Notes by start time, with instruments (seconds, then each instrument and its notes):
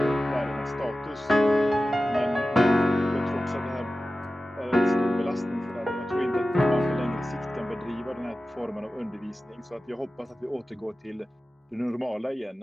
Already playing: grand piano C#2 C#3 G#3 C#4 D#4 F4, steel-string acoustic guitar D#3 F3 G#3 F4
1.30 grand piano G#3 C#4 D#4 G#4
1.72 grand piano G#5
1.93 grand piano F5
2.14 grand piano D#5
2.35 grand piano C#5
2.56 grand piano F#1 F#2 F#3 A#3 C#4 F4
4.73 grand piano F#3 A#3 C#4 F4
5.87 grand piano A#4
6.10 grand piano F#4
6.34 grand piano F4
6.55 grand piano C#2 F3 G#3 C#4
6.60 grand piano D#4